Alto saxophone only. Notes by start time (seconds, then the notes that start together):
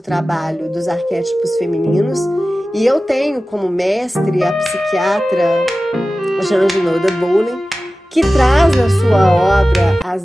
0.34 D5
0.60 C5
1.10 A#4
1.61 G#4
2.12 F4
2.38 G4
2.63 G#4
4.41 D#5
5.18 C5
5.68 A#4
5.94 G#4
6.19 G4
6.44 F4
8.22 G4
8.99 A#4
9.24 C5
9.37 A#4
9.75 A#4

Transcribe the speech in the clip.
trabalho dos arquétipos femininos e eu tenho como mestre a psiquiatra Jean Ginoda Bowling, que traz na sua obra As